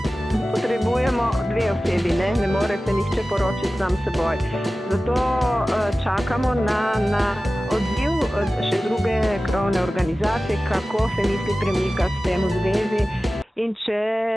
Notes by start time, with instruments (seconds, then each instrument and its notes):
0.03 fingered electric bass D2, grand piano A3 D4 F#4 D5, kick, snare, closed hi-hat
0.08 violin A5
0.30 fingered electric bass A2, violin F#5, kick, closed hi-hat
0.41 grand piano A3 D4 F#4 E5
0.55 snare, closed hi-hat
0.81 fingered electric bass F#2, closed hi-hat
0.94 fingered electric bass D2, closed hi-hat
1.06 fingered electric bass C2, grand piano C4 E4 G4 E5, kick, snare, closed hi-hat
1.32 fingered electric bass B1, grand piano C4 E4 G4 E5, kick, closed hi-hat
1.58 fingered electric bass F1, snare
1.83 fingered electric bass F#1, snare
1.97 snare
2.09 fingered electric bass G1, grand piano B3 D4 G4 D5, kick, snare, splash
2.35 fingered electric bass D2, violin G5, kick, closed hi-hat
2.49 grand piano B3 D4 G4 A4
2.60 snare, closed hi-hat
2.86 fingered electric bass B1, violin C6, closed hi-hat
3.00 fingered electric bass G1, closed hi-hat
3.11 violin B5, kick, snare, closed hi-hat
3.37 fingered electric bass B1, grand piano A#3 D4 G4 D5, kick, closed hi-hat
3.43 grand piano B3
3.62 fingered electric bass C2, violin B5, snare, closed hi-hat
3.77 snare, closed hi-hat
3.89 fingered electric bass C#2, violin A5, kick, closed hi-hat
4.13 fingered electric bass D2, grand piano A3 D4 F#4 D5, kick, snare, closed hi-hat
4.40 fingered electric bass A2, kick, closed hi-hat
4.52 grand piano A3 D4 F#4 D5
4.64 snare, closed hi-hat
4.91 fingered electric bass F#2, closed hi-hat
5.04 fingered electric bass D2
5.16 grand piano C4 E4 G4 E5, kick, snare, closed hi-hat
5.41 fingered electric bass B1, grand piano C4 E4 G4 E5 A5, kick, closed hi-hat
5.67 fingered electric bass F1, grand piano G5, snare, closed hi-hat
5.80 snare, closed hi-hat
5.92 fingered electric bass F#1, kick, closed hi-hat
6.18 fingered electric bass G1, grand piano B3 D4 G4 D5, kick, snare, closed hi-hat
6.43 fingered electric bass D2, kick, closed hi-hat
6.56 grand piano B3 D4 G4 E5
6.68 violin G5, snare, closed hi-hat
6.93 fingered electric bass B1, closed hi-hat
7.07 fingered electric bass G1, closed hi-hat
7.19 violin A5, kick, snare, closed hi-hat
7.44 fingered electric bass B1, grand piano B3 D4 G4 B4, kick, closed hi-hat
7.71 fingered electric bass C2, violin B5, snare, closed hi-hat
7.84 snare
7.96 fingered electric bass C#2, kick, closed hi-hat
8.21 fingered electric bass D2, grand piano A3 D4 F#4 D5, violin A5, kick, snare, closed hi-hat
8.47 fingered electric bass A2, violin F#5, kick, closed hi-hat
8.59 grand piano A3 D4 F#4 D5
8.71 snare, closed hi-hat
8.97 fingered electric bass F#2, closed hi-hat
9.11 fingered electric bass D2
9.23 grand piano G3 C4 E4 C5, kick, snare, closed hi-hat
9.35 fingered electric bass B1
9.48 grand piano G3 C4 E4 C5, kick, closed hi-hat
9.61 fingered electric bass A1
9.73 fingered electric bass B1, snare, closed hi-hat
9.99 fingered electric bass C2, kick, closed hi-hat
10.12 fingered electric bass D2
10.23 fingered electric bass G1, grand piano B3 D4 G4 D5, violin G5, kick, snare, crash
10.49 fingered electric bass D2, closed hi-hat
10.53 violin A5
10.73 violin B5, snare, closed hi-hat
10.98 fingered electric bass B1, violin B5, kick, closed hi-hat
11.12 fingered electric bass A1
11.24 fingered electric bass A1, grand piano B3 D4 G4 D5, kick, snare, closed hi-hat
11.49 fingered electric bass G1, violin D6, closed hi-hat
11.74 fingered electric bass B1, snare, closed hi-hat
11.88 snare
12.00 fingered electric bass C#2, violin B5, kick, closed hi-hat
12.24 fingered electric bass D2, grand piano A3 D4 F#4 D5, kick, snare, closed hi-hat
12.49 fingered electric bass A1, violin A5, closed hi-hat
12.73 snare, closed hi-hat
12.98 fingered electric bass C2, kick, closed hi-hat
13.13 fingered electric bass B1
13.24 fingered electric bass C2, grand piano C4 E4 G4 E5, kick, snare, closed hi-hat